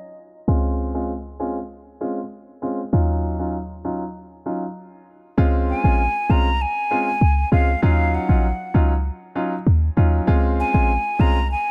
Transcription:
Already playing: D#2 D#5
0.48 C#2 G#3 C4 C#4 F4
0.94 G#3 C4 C#4 F4
1.40 G#3 C4 C#4 F4
2.01 G#3 C4 C#4 F4
2.62 G#3 C4 C#4 F4
2.93 D#2 F#3 C#4 D#4 F4
3.39 F#3 C#4 D#4 F4
3.85 F#3 C#4 D#4 F4
4.46 F#3 C#4 D#4 F4
5.38 C#2 G#3 C4 C#4 F4
5.70 G#5
5.84 A#1 G#3 C4 C#4 F4
6.29 C2 G#3 C4 C#4 F4 A#5
6.61 G#5
6.91 G#3 C4 C#4 F4
7.21 C#2
7.52 C#2 G#3 C4 C#4 F4 F5
7.82 D#2 F#3 C#4 D#4 F4 F5
8.14 F#5
8.29 A#1 F#3 C#4 D#4 F4
8.74 C#2 F#3 C#4 D#4 F4
9.35 F#3 C#4 D#4 F4
9.67 D#2
9.97 D#2 F#3 C#4 D#4 F4
10.27 C#2 G#3 C4 C#4 F4
10.60 G#5
10.74 A#1 G#3 C4 C#4 F4
11.19 C2 G#3 C4 C#4 F4 A#5
11.51 G#5

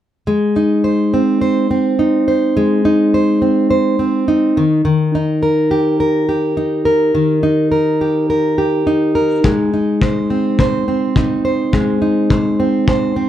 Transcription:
0.27 G#3
0.56 D#4
0.84 C5
1.14 C4
1.41 C5
1.71 C4
1.99 D#4
2.28 C5
2.57 G#3
2.85 D#4
3.14 C5
3.42 C4
3.71 C5
3.99 C4
4.28 D#4
4.57 D#3
4.85 D#3
5.15 D#4
5.43 A#4
5.71 G4
6.00 A#4
6.29 G4
6.57 D#4
6.85 A#4
7.15 D#3
7.43 D#4
7.72 A#4
8.01 G4
8.30 A#4
8.58 G4
8.87 D#4
9.15 A#4
9.44 G#3, kick
9.74 D#4
10.02 C5, kick
10.30 C4
10.59 C5, kick
10.88 C4
11.16 D#4, kick
11.45 C5
11.73 G#3, kick
12.02 D#4
12.30 C5, kick
12.60 C4
12.88 C5, kick
13.16 C4

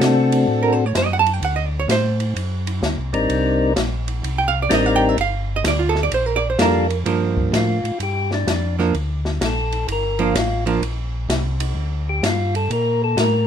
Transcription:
Already playing: A3 C4 D4 F#4 A4
0.00 C3, snare, hi-hat pedal, ride
0.32 ride
0.48 A2
0.63 A#4
0.72 C5
0.86 C#5
0.95 F#2 C5, snare, hi-hat pedal, ride
1.06 D#5
1.13 F#5
1.19 A5
1.26 ride
1.34 G5
1.42 D2 F#5, ride
1.56 D#5
1.67 D5
1.80 C#5
1.88 A2 C5, snare, hi-hat pedal, ride
2.20 ride
2.35 F#2, ride
2.67 ride
2.82 D2, snare, hi-hat pedal
2.98 C2
3.13 A1 G3 C4 D4 D#4 A#4, ride
3.30 C2, ride
3.76 A#1, snare, hi-hat pedal, ride
4.08 ride
4.23 C2, ride
4.38 G5
4.48 F5
4.62 D5
4.69 A1 G3 C4 D4 D#4 A#4, snare, hi-hat pedal, ride
4.74 D#5
4.86 F5
4.96 G5
5.09 E5
5.17 G1 F5, ride
5.56 D#5
5.64 D2 D5, snare, hi-hat pedal, ride
5.79 F4
5.89 A4
5.95 snare
6.03 D5
6.12 A#1 C5, ride
6.26 A#4
6.36 D5
6.50 C5
6.58 F2 G3 A#3 D4 F4 A4 A#4, snare, hi-hat pedal, ride
6.90 ride
7.05 G2 F3 A#3 D4, ride
7.37 kick
7.52 A2, snare, hi-hat pedal, ride
7.56 F4
7.84 A2, ride
7.99 G2 G4, ride
8.31 D4, snare
8.47 F2, snare, hi-hat pedal, ride
8.79 F3 A#3 D4, snare
8.94 D2, ride
9.25 snare
9.41 A#1, snare, hi-hat pedal, ride
9.45 A4
9.72 ride
9.88 G1, ride
9.92 A#4
10.19 F3 A#3 D4 F4, ride
10.35 A1, snare, hi-hat pedal, ride
10.66 F3 A#3 D4, ride
10.81 A#1, ride
11.29 C2, snare, hi-hat pedal, ride
11.60 ride
11.75 D2
12.09 G4
12.23 G2 F4, snare, hi-hat pedal, ride
12.55 A4, ride
12.70 A#2 A#4, ride
13.04 A4
13.17 A2 A#4, snare, hi-hat pedal, ride

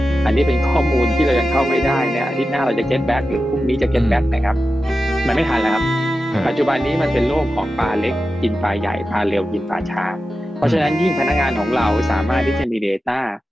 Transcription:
Already playing: C#2 G#3 C#4
0.10 F3
0.34 C4 F4
0.59 C#4
0.85 C#4
1.10 C4
1.33 F3 F4
1.60 C4 G#4
1.82 C#3
1.93 A#4
2.07 F3
2.33 C4
2.59 C#4
2.82 C#2 C#4
3.08 C4
3.31 C#2 D#3 G#4
3.57 C#3
3.80 C2 C3
4.05 E3
4.32 A#3
4.56 E4
4.83 E4 G4
5.08 A#3
5.31 E3
5.35 E4
5.57 A#3
5.80 C3
6.06 E3
6.32 A#3
6.36 D4
6.56 E4
6.80 C2 G4
7.05 A#3
7.29 C2 E3
7.56 A#3
7.61 C4
7.80 F2 F3 G#3 D#4 G#4 A#4
8.05 F3
8.11 D#5
8.31 G#3
8.54 D#4
8.81 G#4
9.06 G#3
9.31 F3
9.57 G#3
9.80 F2 F3
10.06 F3
10.30 G#3
10.56 D#4
10.79 F2 D#4 F4
11.04 G#3
11.29 D2 F3
11.55 G#3 D#4
11.78 D#2 D#3 G#3 C#4 G#4
12.04 G#3
12.29 C#4
12.54 G#4

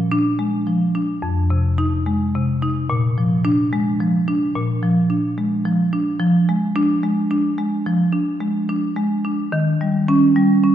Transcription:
Already playing: A#2 F3
0.12 D4
0.39 G#3
0.67 F3
0.95 D4
1.22 F2
1.50 C3
1.78 D#4
2.06 G#3
2.35 C3
2.62 D#4
2.90 A#2
3.18 F3
3.45 D4
3.73 G#3
4.00 F3
4.28 D4
4.55 A#2
4.83 F3
5.10 D4
5.38 G#3
5.65 F3
5.93 D4
6.20 F3
6.49 G#3
6.76 D4
7.03 G#3
7.31 D4
7.58 G#3
7.86 F3
8.13 D4
8.41 G#3
8.69 D4
8.96 G#3
9.25 D4
9.52 D#3
9.81 G3
10.08 C#4
10.36 G3
10.64 C#4

